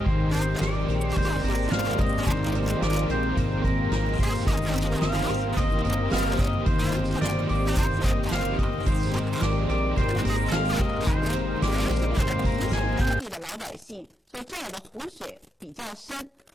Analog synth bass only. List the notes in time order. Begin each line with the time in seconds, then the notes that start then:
0.06 G#1
0.61 G#1
0.89 A#1
1.17 G#1
1.44 G#1
1.71 G#1
1.99 G#1
2.27 G#1
2.82 G#1
3.09 A#1
3.37 G#1
3.64 G#1
3.92 G#1
4.19 G#1
4.47 G1
5.02 G1
5.30 G#1
5.57 G1
5.85 G1
6.12 G1
6.39 G1
6.67 G1
7.22 G1
7.50 G#1
7.77 G1
8.04 G1
8.32 G1
8.59 G1
8.87 G#1
9.42 G#1
9.69 A#1
9.97 G#1
10.25 G#1
10.53 G#1
10.79 G#1
11.07 G#1
11.62 G#1
11.90 A#1
12.17 G#1
12.45 G#1
12.71 G#1
12.99 G#1